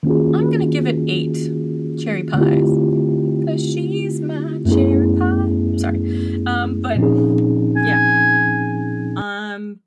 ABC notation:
X:1
M:6/8
L:1/8
Q:3/8=52
K:Gblyd
V:1 name="Oboe"
z6 | z6 | z6 | z2 a3 z |]
V:2 name="Tine electric piano"
[E,B,DFGA]6 | [=D,=A,C=EF=G]6 | [G,,=A,_CD_F_A]6 | [B,,F,CDEA]6 |]